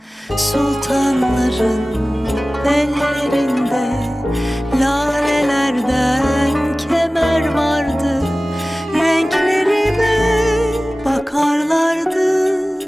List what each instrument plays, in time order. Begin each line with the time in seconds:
0.29 fingered electric bass G#1, upright piano G#2 D#4 G#4 C5 G5, tenor saxophone G#4
0.96 tenor saxophone F#4
1.27 fingered electric bass C2, upright piano C3 D#4 F#4 G#4 C5
1.94 fingered electric bass C2, tenor saxophone D#4
2.26 fingered electric bass C#2, upright piano C#3 C#4 F4 G#4 C5, tenor saxophone C#4
3.24 upright piano C#4 F4 G#4 A#4
3.58 upright piano F5
3.74 upright piano G5
3.91 fingered electric bass G#1, upright piano A#5
4.23 fingered electric bass A#1, upright piano A#2 C#4 F4 G#4 A#4
4.29 upright piano D4
5.23 upright piano D4 F4 G#4 C5
5.90 fingered electric bass D2
6.21 fingered electric bass D#2, upright piano D#3 C4 D#4 G#4 C5
7.20 fingered electric bass D#2, upright piano D#3 A#3 D#4 F#4 A#4
7.28 upright piano G4
7.54 upright piano F5
7.71 upright piano G5
7.87 fingered electric bass D#2, upright piano A#5
8.20 fingered electric bass F2, upright piano C4 D#4 F4 G#4, tenor saxophone G#4
8.88 tenor saxophone G4
9.20 upright piano C4 D#4 F4 G#4, tenor saxophone F4
9.54 tenor saxophone D#4
9.85 fingered electric bass G#1, tenor saxophone F4
10.17 fingered electric bass A#1, upright piano A#2 A#3 D4 F4 G#4, tenor saxophone D4
11.17 upright piano A#3 D4 F4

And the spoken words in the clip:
Sultanların bellerinde lalelerden kemer vardı. Renklerime bakarlardı